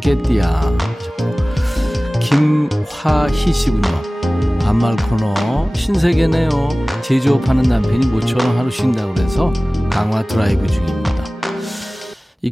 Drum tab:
HH |xxxxxxxxxxxxx-xx|xxxxxxxxxxxxx-xx|xxxxxxxxxxxxx-xx|xxxxxxxxxxxxx-xx|
CP |----x-------x---|----x-----x-x---|----x-------x---|----x-----x-x---|
BD |o------oo-o-----|o------oo-o---o-|o------oo-o-----|o------oo-o-----|